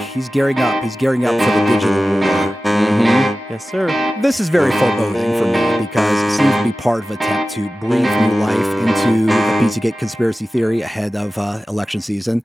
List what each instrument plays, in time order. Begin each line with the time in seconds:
0.56 clean electric guitar D#4 G4 C5
0.83 muted clean electric guitar stroke
1.25 baritone saxophone A#2
1.39 baritone saxophone G#2, clean electric guitar D#4 G4 C5
1.66 clean electric guitar D#4 G4 C5
1.81 baritone saxophone G2
2.22 baritone saxophone G2, clean electric guitar D#4 G4 C5
2.65 baritone saxophone G#2
3.05 baritone saxophone G#2, clean electric guitar D#4 G4 C5
3.88 clean electric guitar D#4 G4 C5
4.58 baritone saxophone G2
4.70 baritone saxophone G#2, clean electric guitar D#4 G4 C5
5.14 baritone saxophone A#2
5.54 clean electric guitar D#4 G4 C5
5.97 baritone saxophone G#2
6.38 baritone saxophone G#2, clean electric guitar D#4 G4 C5
7.20 clean electric guitar D#4 G4 C5
7.90 baritone saxophone A#2
8.04 baritone saxophone G#2, clean electric guitar D#4 G4 C5
8.47 baritone saxophone G2
8.87 baritone saxophone G2, clean electric guitar D#4 G4 C5
9.28 baritone saxophone G#2, clean electric guitar D#4 G4 C5